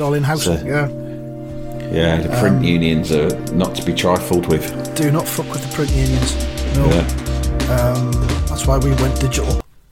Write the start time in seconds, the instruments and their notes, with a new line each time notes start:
0.36 tine electric piano C3 A#3 D#4 F4 D5, ambient pad C4 D#4 A#4 D5 F5
0.61 tine electric piano C3 A#3 D#4 F4 D5
1.74 tine electric piano C3 A#3 D#4 F4 D5
1.99 tine electric piano C3 A#3 D#4 F4
2.03 tine electric piano D5
3.12 tine electric piano C3 A#3 D#4 F4 D5, ambient pad G5, closed hi-hat, riser
3.30 closed hi-hat
3.37 tine electric piano C3 A#3 D#4 F4 D5
3.47 closed hi-hat
3.64 closed hi-hat
3.82 closed hi-hat
3.99 closed hi-hat
4.16 closed hi-hat
4.33 closed hi-hat
4.50 tine electric piano C3 A#3 D#4 F4 D5, closed hi-hat
4.68 closed hi-hat
4.75 tine electric piano C3 A#3 D#4 F4 D5
4.85 closed hi-hat
5.02 closed hi-hat
5.20 closed hi-hat
5.37 closed hi-hat
5.54 closed hi-hat
5.71 closed hi-hat
5.88 sub bass C2, tine electric piano C3 A#3 D#4 F4 D5, ambient pad D#4 A#4 F5 D6, kick, closed hi-hat, downlifter
6.06 closed hi-hat, shaker
6.13 tine electric piano C3 A#3 D#4 F4 D5, snare
6.22 snare, closed hi-hat
6.40 snare, closed hi-hat, shaker
6.57 sub bass C2, closed hi-hat
6.66 snare
6.74 kick, closed hi-hat, shaker
6.83 snare
6.91 snare, closed hi-hat
7.01 snare
7.09 closed hi-hat, shaker
7.18 snare, shaker
7.25 sub bass C2, tine electric piano C3 A#3 D#4 F4 D5, closed hi-hat, open hi-hat
7.35 closed hi-hat
7.43 kick, closed hi-hat, shaker
7.51 tine electric piano C3 A#3 D#4 F4
7.55 tine electric piano D5
7.60 snare, closed hi-hat
7.78 closed hi-hat, shaker
7.95 closed hi-hat
8.13 kick, closed hi-hat, shaker
8.21 sub bass D#2, snare, shaker
8.30 snare, closed hi-hat
8.39 kick
8.47 closed hi-hat, shaker
8.56 shaker
8.63 sub bass C2, tine electric piano C3 A#3 D#4 F4 D5, kick, closed hi-hat
8.82 closed hi-hat, shaker
8.88 tine electric piano C3 A#3 D#4 F4 D5, snare
8.98 snare, closed hi-hat
9.16 closed hi-hat, shaker
9.33 sub bass C2, closed hi-hat
9.42 snare
9.50 kick, closed hi-hat, shaker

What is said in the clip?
all in house. So- yeah. Yeah, the Um, print unions are not to be trifled with. Do not fuck with the print unions. No. Yeah, Um, that's why we went digital,